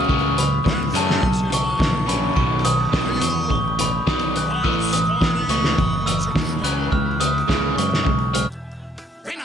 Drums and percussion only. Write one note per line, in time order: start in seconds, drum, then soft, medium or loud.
0.09 kick medium
0.38 closed hi-hat medium
0.66 kick loud
0.66 snare medium
0.95 closed hi-hat medium
1.10 snare medium
1.23 kick loud
1.52 closed hi-hat medium
1.80 kick loud
1.80 snare loud
2.09 closed hi-hat medium
2.37 kick medium
2.65 closed hi-hat medium
2.93 kick medium
2.93 snare loud
3.21 closed hi-hat medium
3.50 kick medium
3.79 closed hi-hat medium
4.07 kick loud
4.07 snare medium
4.36 closed hi-hat medium
4.65 kick medium
4.93 closed hi-hat medium
5.21 kick medium
5.21 snare medium
5.49 closed hi-hat medium
5.64 snare medium
5.79 kick medium
6.07 closed hi-hat medium
6.36 kick loud
6.36 snare loud
6.64 closed hi-hat medium
6.92 kick medium
7.21 closed hi-hat medium
7.49 kick medium
7.49 snare medium
7.78 closed hi-hat medium
7.94 snare medium
8.06 kick loud
8.35 closed hi-hat medium